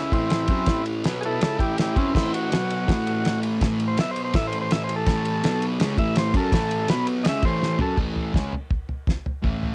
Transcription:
Already playing: distorted electric guitar C#3 G#3 C#4, transistor combo organ E4
0.12 distorted electric guitar A2 E3 A3, transistor combo organ C4 E4, kick, ride
0.30 snare, ride
0.48 distorted electric guitar F#3 C#4 F#4, kick, ride
0.66 distorted electric guitar A2 E3 A3, kick, snare, ride
0.86 ride
1.04 distorted electric guitar B2 F#3 B3, snare, ride
1.21 transistor combo organ G#4, ride
1.25 transistor combo organ E4 A4
1.41 distorted electric guitar C#3 G#3 C#4, transistor combo organ E4 A4, snare, ride
1.58 distorted electric guitar A2 E3 A3, transistor combo organ E4 G4, kick, ride
1.78 transistor combo organ E4 G4, snare, ride
1.96 distorted electric guitar F#3 C#4 F#4, transistor combo organ C4 E4, kick, ride
2.15 distorted electric guitar A2 E3 A3, transistor combo organ C4 E4, kick, snare, crash
2.34 transistor combo organ F#4, ride
2.51 distorted electric guitar B2 F#3 B3, snare, ride
2.70 ride
2.88 distorted electric guitar A2 E3 A3, kick, snare, ride
3.07 ride
3.25 snare, ride
3.43 ride
3.61 distorted electric guitar A2 E3 A3, kick, snare, ride
3.80 ride
3.88 transistor combo organ C5
3.97 distorted electric guitar B2 F#3 B3, transistor combo organ E5, snare, ride
4.11 transistor combo organ C5
4.16 ride
4.25 transistor combo organ C5
4.33 distorted electric guitar A2 E3 A3, transistor combo organ E5, kick, snare, ride
4.47 transistor combo organ C5
4.52 ride
4.61 transistor combo organ C5
4.71 transistor combo organ E5, snare, ride
4.84 transistor combo organ C5
4.89 ride
4.96 transistor combo organ A4
5.06 distorted electric guitar A2 E3 A3, kick, snare, ride
5.25 ride
5.44 distorted electric guitar B2 F#3 B3, snare, ride
5.62 ride
5.80 distorted electric guitar C#3 G#3 C#4, snare, ride
5.98 distorted electric guitar A2 E3 A3, transistor combo organ E5, kick, ride
6.16 transistor combo organ C5, snare, ride
6.34 distorted electric guitar F#3 C#4 F#4, transistor combo organ A4, kick, ride
6.52 distorted electric guitar A2 E3 A3, transistor combo organ A4, kick, snare, ride
6.71 ride
6.88 distorted electric guitar B2 F#3 B3, transistor combo organ B4, snare, ride
7.07 ride
7.24 distorted electric guitar C#3 G#3 C#4, transistor combo organ D#5, snare, ride
7.29 transistor combo organ E5
7.42 distorted electric guitar A2 E3 A3, transistor combo organ C5, kick, ride
7.63 snare
7.79 distorted electric guitar F#3 C#4 F#4, transistor combo organ A4, floor tom
7.97 distorted electric guitar A2 E3 A3, kick, floor tom, crash
8.16 floor tom
8.34 distorted electric guitar C#3 G#3 C#4, kick, snare, floor tom
8.52 floor tom
8.70 kick, floor tom
8.89 floor tom
9.07 kick, snare, floor tom
9.26 floor tom
9.43 distorted electric guitar A2 E3 A3, kick, floor tom
9.63 floor tom

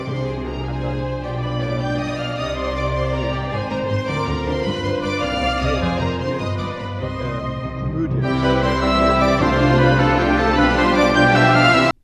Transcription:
Already playing: double bass section C2, cello section C3
0.06 timpani C3, french horn section F3 D4, viola section G#4, violin section C5 C6
0.26 violin section G#4 G#5
0.46 violin section A#4 A#5
0.64 french horn section F3 D4, violin section G#4 G#5, viola section C5
1.23 double bass section B1, cello section B2, french horn section F3 D4, violin section G4 G5, viola section D5
1.43 violin section B4 B5
1.61 violin section D5 D6
1.81 french horn section F3 D4, viola section D5, violin section G5 G6
1.99 violin section D#5 D#6
2.18 violin section F5 F6
2.37 double bass section C2, cello section C3, french horn section D#3 C4, violin section D#5 D#6
2.57 violin section C5 C6
2.75 violin section D5 D6
2.95 french horn section D#3 C4, violin section C5 C6
3.14 violin section A#4 A#5
3.32 violin section G4 G5
3.51 double bass section G#1, cello section G#2, french horn section D#3 C4, violin section G#4 G#5, viola section C5
3.69 double bass section G#1, cello section G#2, violin section A#4 A#5
3.89 double bass section G#1, cello section G#2, violin section C5 C6
4.07 double bass section D2, cello section D3, french horn section F3, viola section A#4, violin section D5 D6
4.26 double bass section D2, cello section D3, violin section A#4 A#5
4.45 double bass section D2, cello section D3, violin section C5 C6
4.64 double bass section G1, cello section G2, french horn section D4, viola section B4, violin section B4 B5
4.84 double bass section G1, cello section G2, violin section C5 C6
5.03 double bass section G1, cello section G2, violin section D5 D6
5.22 double bass section C2, cello section C3, french horn section D#3 C4, viola section D5, violin section F5 F6
5.42 double bass section C2, cello section C3
5.61 double bass section C2, cello section C3, violin section D#5 D#6
5.79 double bass section F1, cello section F2, french horn section F3, violin section G#4 G#5, viola section C5
6.00 double bass section F1, cello section F2, violin section A#4 A#5
6.19 double bass section F1, cello section F2, violin section C5 C6
6.39 double bass section G1, cello section G2, french horn section B3, viola section B4, violin section D#5 D#6
6.59 double bass section G1, cello section G2, violin section D5 D6
6.79 double bass section G1, cello section G2, violin section B4 B5
7.00 double bass section C2, cello section C3, timpani C3, french horn section D#3 C4, violin section C5 C6, viola section D#5
7.09 timpani C3
7.17 timpani C3
7.21 double bass section C2, cello section C3, timpani C3
7.32 timpani C3
7.41 double bass section C2, cello section C3
7.48 timpani C3
7.56 timpani C3
7.62 double bass section C2, cello section C3, timpani C3
7.72 timpani C3
7.80 double bass section C2, timpani C3, cello section C3
7.87 timpani C3
7.96 timpani C3
8.03 double bass section C2, cello section C3, timpani C3
8.11 timpani C3
8.23 double bass section C2, cello section C3, french horn section E3 C4, viola section G3 C4, bassoon G3, clarinet C4, violin section E4 G4 G5, flute section G4, oboe G4, trumpet G4
8.43 bassoon G3, clarinet C4, flute section B4, oboe B4, trumpet B4, violin section B5
8.62 bassoon G3, clarinet C4, oboe C5, flute section C5, trumpet C5, violin section C6
8.81 french horn section E3 C4, bassoon G3, viola section G3 C4, clarinet C4, violin section E4 G4 E6, flute section E5, oboe E5, trumpet E5
9.01 bassoon G3, clarinet C4
9.21 bassoon G3, clarinet C4, flute section D5, oboe D5, trumpet D5, violin section D6
9.40 double bass section C2, timpani C3, cello section C3, french horn section F3 D4, bassoon F3, viola section A3 D4, clarinet D4, violin section F4 C6, oboe C5, flute section C5, trumpet C5
9.60 bassoon F3, clarinet D4
9.79 bassoon F3, clarinet D4, oboe B4, flute section B4, trumpet B4, violin section B5
9.99 french horn section F3 D4, bassoon F3, viola section A3 D4, clarinet D4, violin section F4 A5, oboe A4, trumpet A4, flute section A4
10.18 bassoon F3, clarinet D4, oboe G4, flute section G4, trumpet G4, violin section G5
10.37 bassoon F3, clarinet D4, flute section A4, oboe A4, trumpet A4, violin section A5
10.57 double bass section B1, cello section B2, bassoon F3, french horn section F3 D4, viola section G3 D4, clarinet D4, violin section F4 G4 B5, oboe B4, flute section B4, trumpet B4
10.76 bassoon F3, clarinet D4, flute section C5, oboe C5, trumpet C5, violin section C6
10.96 bassoon F3, clarinet D4, oboe D5, flute section D5, trumpet D5, violin section D6
11.15 french horn section F3 D4, bassoon F3, viola section G3 D4, clarinet D4, violin section F4 G4 G6, oboe G5, flute section G5, trumpet G5
11.34 bassoon F3, clarinet D4, flute section E5, oboe E5, trumpet E5, violin section E6
11.44 viola section F3
11.53 bassoon F3, clarinet D4, oboe F5, trumpet F5, flute section F5, violin section F6
11.73 double bass section C2, cello section C3, french horn section E3 C4, viola section E3 C4, bassoon E3, clarinet C4, violin section E4 G4 E6, oboe E5, trumpet E5, flute section E5

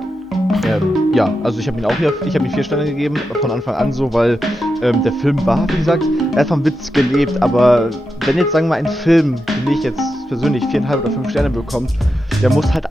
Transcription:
Already playing: synth pluck C4
0.01 shaker
0.32 synth pluck F#3, shaker
0.50 synth pluck G#3, shaker
0.63 synth pluck D#3, snare, shaker
0.82 synth pluck F#4
0.95 synth pluck D#4, shaker
1.13 synth pluck C4, shaker
1.26 synth pluck G#3, shaker
1.60 shaker
1.78 shaker
1.90 snare, shaker
2.09 synth pluck G#4
2.21 synth pluck F#3, shaker
2.40 synth pluck C4, shaker
2.53 synth pluck G#3, shaker
2.72 synth pluck G#4
2.86 shaker
3.04 shaker
3.16 snare, shaker
3.35 synth pluck G#4
3.49 shaker
3.67 shaker
3.79 synth pluck G#3, shaker
4.12 shaker
4.30 shaker
4.43 synth pluck G#3, snare, shaker
4.62 synth pluck D#4
4.75 shaker
4.94 synth pluck C4, shaker
5.07 shaker
5.38 synth pluck F#3, shaker
5.57 synth pluck G#3, shaker
5.70 synth pluck D#3, snare, shaker
5.88 synth pluck F#4
6.01 synth pluck D#4, shaker
6.20 synth pluck C4, shaker
6.33 synth pluck G#3, shaker
6.65 shaker
6.84 shaker
6.96 snare, shaker
7.14 synth pluck G#4
7.27 synth pluck F#3, shaker
7.46 synth pluck C4, shaker
7.59 synth pluck G#3, shaker
7.77 synth pluck G#4
7.92 shaker
8.10 shaker
8.22 snare, shaker
8.40 synth pluck G#4
8.55 shaker
8.73 shaker
8.85 synth pluck G#3, shaker
9.18 shaker
9.37 shaker
9.48 synth pluck G#3, snare, shaker
9.67 synth pluck D#4
9.81 shaker
9.98 synth pluck C4, shaker
10.12 shaker
10.43 synth pluck G#3, shaker
10.62 synth pluck C4, shaker
10.74 synth pluck G#3
10.93 synth pluck G#4
11.06 synth pluck A3
11.24 synth pluck G#3
11.37 sub bass G#1, synth pluck G#3, kick, shaker
11.70 shaker
11.87 sub bass G#1, shaker
12.01 kick, shaker
12.32 sub bass G#2, synth pluck G#3, snare, shaker
12.50 synth pluck G#3, shaker
12.63 synth pluck C4, kick, shaker

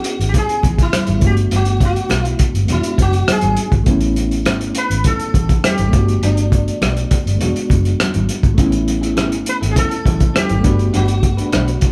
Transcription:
Already playing: reed electric piano B3 C#4 E4 G#4, sitar F#4
0.04 closed hi-hat
0.20 fingered electric bass G#1, closed hi-hat
0.29 sitar G4
0.34 sitar G#4, kick, closed hi-hat, muted conga, low conga
0.49 closed hi-hat
0.63 fingered electric bass A1, kick, closed hi-hat, muted conga, low conga
0.78 sitar E4, kick, closed hi-hat
0.93 cross-stick, closed hi-hat, high conga
1.07 fingered electric bass G#1, closed hi-hat, high conga
1.18 reed electric piano A3 B3, closed hi-hat
1.22 fingered electric bass G1, reed electric piano D4 F#4, kick
1.26 sitar G4
1.37 closed hi-hat
1.51 fingered electric bass G1, closed hi-hat, muted conga
1.56 sitar F#4
1.65 closed hi-hat
1.80 kick, closed hi-hat
1.85 sitar F#4
1.96 closed hi-hat
2.09 fingered electric bass B1, cross-stick, closed hi-hat, high conga
2.25 sitar E4, closed hi-hat
2.39 kick, closed hi-hat
2.54 fingered electric bass G1, closed hi-hat
2.65 fingered electric bass E1, reed electric piano G#3 B3, closed hi-hat
2.70 reed electric piano D4 F#4, sitar E4, muted conga, low conga
2.83 closed hi-hat
2.98 fingered electric bass F#1, sitar F#4, kick, closed hi-hat, muted conga
3.13 closed hi-hat
3.28 sitar G#4, cross-stick, closed hi-hat, high conga
3.41 fingered electric bass G#1, closed hi-hat, high conga
3.57 closed hi-hat
3.72 fingered electric bass G#1, kick, closed hi-hat
3.83 fingered electric bass A1, reed electric piano A3 B3, kick, closed hi-hat
3.88 reed electric piano C#4 E4, muted conga
4.01 closed hi-hat
4.16 closed hi-hat, muted conga
4.31 closed hi-hat
4.46 fingered electric bass G#1, cross-stick, closed hi-hat, high conga
4.61 closed hi-hat
4.75 sitar B4, closed hi-hat
4.90 fingered electric bass G#1, closed hi-hat
5.04 sitar A4, kick, closed hi-hat, muted conga, low conga
5.19 closed hi-hat
5.34 fingered electric bass A1, kick, closed hi-hat, muted conga, low conga
5.49 kick, closed hi-hat
5.64 sitar G4, cross-stick, closed hi-hat, high conga
5.78 fingered electric bass G#1, closed hi-hat, high conga
5.89 reed electric piano A3 B3, closed hi-hat
5.93 fingered electric bass G1, reed electric piano D4 F#4, kick, cross-stick
6.08 closed hi-hat
6.22 fingered electric bass G1, sitar D4, closed hi-hat, muted conga
6.37 closed hi-hat
6.52 kick, closed hi-hat
6.68 closed hi-hat
6.82 fingered electric bass B1, cross-stick, closed hi-hat, high conga
6.97 closed hi-hat
7.11 kick, closed hi-hat
7.26 fingered electric bass G1, closed hi-hat
7.36 reed electric piano G#3 B3
7.41 fingered electric bass E1, reed electric piano D4 F#4, closed hi-hat, muted conga, low conga
7.56 closed hi-hat
7.70 fingered electric bass F#1, kick, closed hi-hat, muted conga, low conga
7.85 closed hi-hat
8.00 cross-stick, closed hi-hat, high conga
8.14 fingered electric bass G#1, closed hi-hat, high conga
8.29 cross-stick, closed hi-hat
8.43 fingered electric bass G#1, kick, closed hi-hat
8.55 fingered electric bass A1, reed electric piano A3 B3, clean electric guitar C#4, kick, closed hi-hat
8.59 reed electric piano C#4 E4, clean electric guitar E4 G#4, muted conga
8.72 muted clean electric guitar stroke, closed hi-hat
8.87 muted clean electric guitar stroke, closed hi-hat, muted conga
9.01 clean electric guitar C#4 E4 G#4, closed hi-hat
9.16 fingered electric bass G#1, clean electric guitar C#4 E4 G#4, cross-stick, closed hi-hat, high conga
9.32 closed hi-hat
9.46 sitar B4, muted clean electric guitar stroke, closed hi-hat
9.61 fingered electric bass G#1, clean electric guitar C#4 E4 A4, closed hi-hat
9.71 sitar G#4
9.75 clean electric guitar C#4 E4 A4, sitar A4, kick, closed hi-hat, muted conga, low conga
9.91 muted clean electric guitar stroke, closed hi-hat
10.05 fingered electric bass A1, clean electric guitar C#4 E4 G#4, kick, closed hi-hat, muted conga, low conga
10.20 muted clean electric guitar stroke, kick, closed hi-hat
10.34 clean electric guitar C#4 E4 G#4, sitar G4, cross-stick, closed hi-hat, high conga
10.49 fingered electric bass G#1, muted clean electric guitar stroke, closed hi-hat, high conga
10.60 reed electric piano A3 B3, clean electric guitar D4
10.64 fingered electric bass G1, reed electric piano D4 F#4, clean electric guitar F#4 B4, kick, cross-stick, closed hi-hat
10.78 muted clean electric guitar stroke, closed hi-hat
10.93 fingered electric bass G1, clean electric guitar D4 F#4 B4, sitar F#4, closed hi-hat, muted conga
11.08 muted clean electric guitar stroke, closed hi-hat
11.23 muted clean electric guitar stroke, kick, closed hi-hat
11.37 clean electric guitar D4 F#4 B4, closed hi-hat
11.52 fingered electric bass B1, clean electric guitar D4 F#4 B4, cross-stick, closed hi-hat, high conga
11.68 closed hi-hat
11.81 muted clean electric guitar stroke, kick, closed hi-hat

